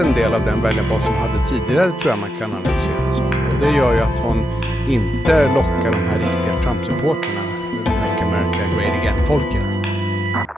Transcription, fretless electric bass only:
X:1
M:4/4
L:1/16
Q:"Swing 16ths" 1/4=92
K:Ddor
V:1 name="Fretless electric bass" clef=bass
D,, z C,,6- C,, z6 z | D,, z C,,6- C,, z D,, A,,,4 z | G,, z F,,6- F,, z6 z | G,, z F,,6 D,, z G,,4- G,, z |]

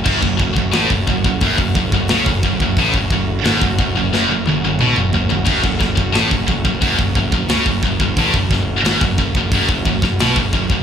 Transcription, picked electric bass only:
X:1
M:4/4
L:1/16
Q:1/4=89
K:F#m
V:1 name="Picked electric bass" clef=bass
F,,, F,,, F,,, F,,, A,,, F,,, F,,, F,,, F,,, F,,, F,,, F,,, C,, F,,, F,,, F,,, | A,,, F,,, F,,,2 G,,, F,,, F,,, F,,, F,,, F,,, F,,, F,,, B,,, F,,, F,,, F,,, | F,,, F,,, F,,, F,,, A,,, F,,, F,,, F,,, F,,, F,,, F,,, F,,, C,, F,,, F,,, F,,, | A,,, F,,, F,,,2 G,,, F,,, F,,, F,,, F,,, F,,, F,,, F,,, B,,, F,,, F,,, F,,, |]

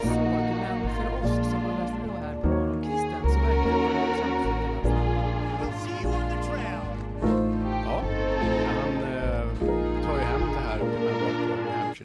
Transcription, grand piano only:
X:1
M:6/8
L:1/8
Q:3/8=50
K:Ebm
V:1 name="Grand piano"
[B,EG=de]2 z [B,FAd]2 z | [B,EG=cd]2 z [B,EGd]2 z | [A,=DFB]2 z [A,DFA]2 z | [=A,EFB=c]2 z [A,EFc]2 z |
[A,EFAB]2 z [A,=DFB]2 z |]
V:2 name="Grand piano" clef=bass
B,,3 B,,3 | E,3 z3 | B,,3 z3 | =A,,3 z3 |
B,,3 B,,3 |]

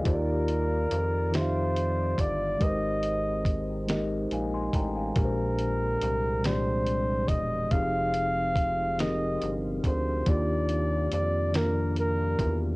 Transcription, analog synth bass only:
X:1
M:6/8
L:1/8
Q:3/8=47
K:Eb
V:1 name="Analog synth bass" clef=bass
E,,2 F,,3 G,,, | A,,,4 B,,, =A,,, | B,,,2 C,,3 =E,,, | F,,,4 G,,, D,, |
E,,2 F,,3 =E,, |]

